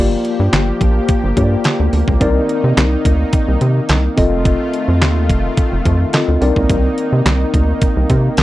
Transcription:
0.00 0.16 G1 loud
0.00 2.19 F3 medium
0.00 1.34 A#3 medium
0.00 4.13 A#3 medium
0.00 1.34 F4 medium
0.00 1.34 G4 medium
0.00 2.19 G4 medium
0.00 1.35 D5 medium
0.25 closed hi-hat medium
0.40 0.49 G2 loud
0.53 0.72 G1 loud
0.53 snare loud
0.53 clap medium
0.53 closed hi-hat medium
0.81 1.00 A#1 loud
0.81 kick medium
0.81 closed hi-hat medium
1.09 kick loud
1.09 closed hi-hat loud
1.24 1.33 G1 loud
1.37 1.56 G2 medium
1.37 2.21 A#3 medium
1.37 2.21 F4 soft
1.37 2.21 G4 soft
1.37 1.44 C#5 soft
1.37 kick medium
1.37 closed hi-hat medium
1.44 2.21 D5 medium
1.64 snare loud
1.64 clap medium
1.64 closed hi-hat medium
1.80 1.89 D2 loud
1.93 2.03 D2 medium
1.93 open hi-hat medium
2.08 2.17 C#2 medium
2.08 kick medium
2.20 2.40 C2 loud
2.20 4.15 D#3 medium
2.20 4.13 C4 medium
2.20 4.13 D#4 medium
2.20 4.15 D#4 medium
2.20 4.14 A#4 medium
2.20 4.14 D5 medium
2.20 kick loud
2.20 closed hi-hat medium
2.49 closed hi-hat medium
2.64 2.73 C3 medium
2.77 2.97 C2 loud
2.77 snare loud
2.77 clap medium
2.77 closed hi-hat loud
3.05 3.25 D2 medium
3.05 kick loud
3.05 closed hi-hat medium
3.33 kick loud
3.33 closed hi-hat medium
3.48 3.57 C2 loud
3.61 3.81 C3 medium
3.61 closed hi-hat medium
3.89 4.09 C2 medium
3.89 snare loud
3.89 clap loud
3.89 closed hi-hat medium
4.16 4.56 F1 loud
4.16 6.39 D#3 medium
4.16 6.39 A3 medium
4.16 6.09 C4 medium
4.16 6.09 F4 medium
4.16 6.39 F4 medium
4.16 6.10 A4 medium
4.16 6.10 D#5 medium
4.16 kick medium
4.16 open hi-hat medium
4.45 kick loud
4.45 closed hi-hat medium
4.74 closed hi-hat medium
4.88 5.03 F2 loud
5.02 5.31 D#2 loud
5.02 snare loud
5.02 clap medium
5.02 closed hi-hat loud
5.29 5.49 F1 loud
5.29 kick loud
5.29 closed hi-hat medium
5.57 kick loud
5.57 closed hi-hat medium
5.72 5.81 F1 medium
5.85 6.05 F2 loud
5.85 kick medium
5.85 closed hi-hat medium
6.13 6.40 C4 soft
6.13 6.42 F4 soft
6.13 6.42 A4 soft
6.13 6.42 D#5 medium
6.13 snare loud
6.13 clap medium
6.13 closed hi-hat medium
6.28 6.37 D2 loud
6.41 6.52 C2 loud
6.41 8.42 D#3 medium
6.41 8.42 A#3 medium
6.41 8.42 C4 medium
6.41 6.48 D4 medium
6.41 8.42 D#4 medium
6.41 8.42 A#4 medium
6.41 8.42 D5 medium
6.41 open hi-hat medium
6.48 8.42 D#4 medium
6.56 6.66 C#2 medium
6.56 kick medium
6.70 6.89 C2 loud
6.70 kick loud
6.70 closed hi-hat medium
6.98 closed hi-hat medium
7.13 7.22 C3 medium
7.26 7.45 C2 medium
7.26 snare loud
7.26 clap medium
7.26 closed hi-hat loud
7.54 7.73 D2 medium
7.54 kick medium
7.54 closed hi-hat medium
7.82 kick loud
7.82 closed hi-hat loud
7.97 8.06 C2 loud
8.10 8.29 C3 loud
8.10 kick medium
8.10 closed hi-hat medium
8.37 8.42 C2 loud
8.37 snare loud
8.37 clap medium
8.37 closed hi-hat medium

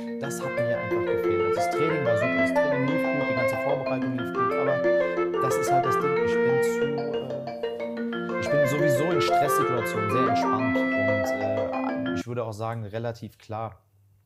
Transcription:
0.00 0.24 A#3 medium
0.07 0.41 A#4 medium
0.24 0.57 F3 medium
0.24 0.74 F4 medium
0.41 0.74 F3 medium
0.41 0.59 C5 medium
0.57 0.76 D5 medium
0.57 1.07 D5 medium
0.74 1.07 F3 medium
0.74 1.08 C5 medium
0.91 1.23 F4 medium
1.06 1.40 A4 medium
1.06 1.25 A#4 medium
1.06 1.56 C5 medium
1.23 1.56 F4 medium
1.23 1.58 A4 medium
1.40 1.88 A4 medium
1.56 2.06 A4 medium
1.56 2.06 C5 medium
1.56 1.73 F5 medium
1.73 2.05 F4 medium
1.73 2.06 F4 medium
1.73 1.91 A4 medium
1.89 2.22 F3 medium
1.89 2.38 A4 medium
1.89 2.07 C5 medium
2.05 2.38 F3 medium
2.05 2.39 F4 medium
2.05 2.23 D5 medium
2.21 2.55 C4 medium
2.21 2.71 C5 medium
2.21 2.54 E5 loud
2.38 2.71 C4 medium
2.54 2.73 D5 medium
2.54 3.04 A5 medium
2.54 3.05 A5 medium
2.72 3.04 C4 medium
2.72 2.86 B4 medium
2.86 4.03 C5 medium
2.86 3.20 C5 medium
3.04 3.37 E5 medium
3.04 3.52 G5 medium
3.21 3.54 C5 medium
3.37 3.85 E5 medium
3.53 4.02 E5 medium
3.53 4.03 G5 medium
3.69 4.02 C5 medium
3.69 4.01 C5 medium
3.86 4.19 C4 medium
3.86 4.35 E5 medium
4.02 4.35 C4 medium
4.02 4.35 C5 medium
4.18 4.52 F3 medium
4.18 4.68 F4 medium
4.34 4.68 F3 medium
4.34 4.51 G4 medium
4.49 4.68 A4 medium
4.49 5.01 D5 medium
4.67 5.01 F3 medium
4.67 4.82 D5 loud
4.83 5.16 F4 medium
4.83 5.02 D5 medium
5.00 5.34 A4 medium
5.00 5.49 C5 medium
5.00 5.16 C5 medium
5.16 5.50 F4 medium
5.16 5.22 A4 medium
5.34 5.52 G4 medium
5.34 5.82 A4 medium
5.50 5.68 A4 medium
5.50 5.83 A4 medium
5.50 6.00 C5 medium
5.67 5.99 F4 medium
5.67 6.00 F4 medium
5.67 5.83 F5 medium
5.83 6.16 F3 medium
5.83 5.99 G4 medium
5.83 6.33 A4 medium
6.00 6.33 F3 medium
6.00 6.33 F4 medium
6.00 6.19 A4 medium
6.16 6.49 A#3 medium
6.16 6.66 A#4 medium
6.16 7.15 A#4 medium
6.32 6.65 A#3 medium
6.49 6.98 G5 medium
6.66 6.99 A#3 medium
6.81 7.12 A#4 medium
6.98 7.31 D5 medium
6.98 7.46 F5 medium
7.14 7.47 A#4 medium
7.30 7.78 D5 medium
7.47 7.97 D5 medium
7.47 7.96 F5 medium
7.63 7.96 A#4 medium
7.80 8.13 A#3 medium
7.80 8.29 D5 medium
7.97 8.30 A#3 medium
7.97 8.30 A#4 medium
8.13 8.46 F3 medium
8.13 8.62 F4 medium
8.29 8.62 F3 medium
8.29 8.46 C5 loud
8.46 8.95 D5 medium
8.46 8.65 D5 loud
8.46 8.95 E5 medium
8.62 8.95 F3 medium
8.62 8.81 C5 loud
8.79 9.10 F4 medium
8.79 8.97 D5 medium
8.95 9.28 A4 medium
8.95 9.12 C5 medium
9.11 9.59 F4 medium
9.11 9.44 F4 medium
9.11 9.28 A4 medium
9.28 9.43 C5 medium
9.28 9.44 F5 medium
9.44 9.92 G4 medium
9.44 9.64 G4 medium
9.44 9.77 A4 medium
9.44 9.76 C5 medium
9.61 10.10 F4 medium
9.61 9.94 F4 medium
9.61 9.78 A4 loud
9.77 10.10 F3 medium
9.77 10.26 C5 medium
9.77 9.93 C5 medium
9.93 10.26 F3 medium
9.93 10.26 G4 medium
9.93 10.13 A4 medium
10.09 10.42 C4 medium
10.09 10.29 G4 medium
10.09 10.59 C5 medium
10.26 10.59 C4 medium
10.26 10.45 F5 medium
10.42 10.58 G4 medium
10.42 10.91 A5 medium
10.42 10.92 A#5 medium
10.59 10.92 C4 medium
10.59 11.86 E5 medium
10.75 11.07 C5 medium
10.92 11.24 E5 medium
11.08 11.56 C5 medium
11.08 11.41 C5 medium
11.24 11.39 G5 medium
11.41 11.88 D5 medium
11.41 11.74 E5 medium
11.41 11.72 G5 medium
11.57 11.90 C5 medium
11.57 12.06 C5 medium
11.73 12.06 C4 medium
11.73 12.21 G5 medium
11.89 12.21 C4 medium
11.89 12.21 D5 medium
12.06 12.21 F3 medium
12.06 12.21 F4 medium

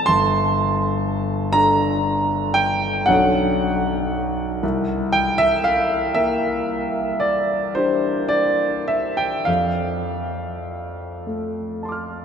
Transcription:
0.00 0.10 A5 loud
0.06 3.03 G1 medium
0.06 1.54 C6 loud
1.53 3.03 D4 medium
1.53 3.03 A4 medium
1.53 2.55 A#5 loud
2.54 3.06 G5 loud
3.06 4.60 B1 medium
3.06 4.59 F#3 soft
3.06 4.60 C#4 soft
3.06 4.60 D4 soft
3.06 4.60 A4 soft
3.06 3.59 F#5 medium
4.63 9.43 C2 medium
5.12 5.39 G5 loud
5.38 5.65 E5 loud
5.64 6.16 F5 loud
6.15 8.76 A#3 medium
6.15 7.21 E5 loud
7.20 7.74 D5 medium
7.75 9.44 D4 soft
7.75 9.44 G4 soft
7.75 8.31 C5 medium
8.29 8.87 D5 medium
8.88 9.17 E5 medium
9.17 9.47 G5 medium
9.45 12.24 F2 soft
9.45 12.24 F5 medium
11.27 12.24 A3 soft
11.83 12.24 A5 soft
11.83 12.24 C6 soft
11.89 12.24 D6 soft
11.89 12.24 F6 soft

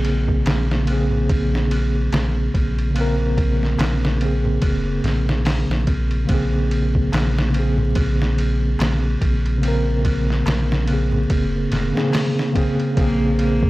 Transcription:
0.00 0.43 A#1 loud
0.00 0.81 C#3 medium
0.00 0.83 A#3 medium
0.00 0.84 C4 medium
0.00 0.86 G#4 medium
0.05 ride medium
0.28 kick medium
0.46 2.09 A#1 loud
0.46 snare loud
0.46 ride medium
0.46 darbuka tek medium
0.71 snare medium
0.83 2.90 C#3 medium
0.83 2.91 A#3 medium
0.83 ride medium
0.90 2.93 C4 medium
0.90 2.94 G#4 medium
1.11 darbuka dum medium
1.29 kick loud
1.29 ride medium
1.55 snare soft
1.71 ride medium
2.12 2.50 A#1 medium
2.12 snare loud
2.12 ride medium
2.12 darbuka tek medium
2.54 3.76 A#1 medium
2.54 kick medium
2.54 ride medium
2.78 ride soft
2.91 4.14 C#3 medium
2.91 4.16 A#3 medium
2.96 4.18 C4 medium
2.96 ride medium
3.01 4.19 A#4 medium
3.37 kick medium
3.37 ride medium
3.63 snare soft
3.78 4.59 A#1 loud
3.78 snare loud
3.78 ride medium
3.78 darbuka tek medium
4.05 snare medium
4.15 6.22 C#3 medium
4.15 6.24 A#3 medium
4.21 6.25 C4 medium
4.21 ride medium
4.25 6.27 G#4 medium
4.45 darbuka dum medium
4.62 5.00 F1 medium
4.62 kick medium
4.62 ride medium
5.03 5.65 A#1 medium
5.03 snare soft
5.03 ride medium
5.03 darbuka dum medium
5.29 snare medium
5.45 snare loud
5.45 open hi-hat medium
5.45 darbuka tek medium
5.69 6.25 A#1 medium
5.69 snare soft
5.87 kick medium
5.87 ride medium
6.11 ride soft
6.24 7.48 C#3 medium
6.24 7.49 A#3 medium
6.29 7.09 A#1 loud
6.29 7.51 C4 medium
6.29 kick loud
6.29 ride medium
6.34 7.52 G#4 medium
6.71 ride medium
6.95 kick medium
7.12 8.76 A#1 loud
7.12 snare loud
7.12 ride medium
7.12 darbuka tek medium
7.39 snare medium
7.50 9.56 C#3 medium
7.50 9.58 A#3 medium
7.54 9.59 C4 medium
7.54 ride medium
7.59 9.61 G#4 medium
7.78 darbuka dum medium
7.95 kick loud
7.95 ride medium
8.22 snare soft
8.38 ride medium
8.79 9.17 A#1 medium
8.79 snare loud
8.79 ride medium
8.79 darbuka tek medium
9.21 10.43 A#1 medium
9.21 kick medium
9.21 ride medium
9.46 ride soft
9.58 10.81 C#3 medium
9.58 10.83 A#3 medium
9.63 10.84 C4 medium
9.63 ride medium
9.68 10.86 A#4 medium
10.05 kick medium
10.05 ride medium
10.30 snare soft
10.46 11.26 A#1 loud
10.46 snare loud
10.46 ride medium
10.46 darbuka tek medium
10.72 snare medium
10.84 11.88 C#3 medium
10.84 11.89 A#3 medium
10.84 ride medium
10.90 11.91 C4 medium
10.90 11.93 G#4 medium
11.12 darbuka dum medium
11.30 11.67 F1 medium
11.30 kick medium
11.30 ride medium
11.71 11.92 F1 medium
11.71 snare soft
11.71 ride medium
11.71 darbuka dum medium
11.92 12.49 C#3 medium
11.92 12.50 A#3 medium
11.92 12.50 C4 medium
11.97 12.51 G#4 medium
11.97 snare medium
12.13 snare loud
12.13 open hi-hat medium
12.13 darbuka tek medium
12.39 snare soft
12.52 12.90 C#3 medium
12.52 12.91 A#3 medium
12.52 12.92 C4 medium
12.52 kick medium
12.52 ride medium
12.57 12.93 G#4 medium
12.80 ride soft
12.91 13.69 C#3 medium
12.91 13.69 A#3 medium
12.97 13.69 A#1 medium
12.97 13.69 A#3 medium
12.97 13.35 A#3 medium
12.97 13.69 C4 medium
12.97 13.69 G#4 medium
12.97 13.69 C5 medium
12.97 kick loud
12.97 ride medium
13.39 13.69 A#3 medium
13.39 ride medium
13.63 kick medium

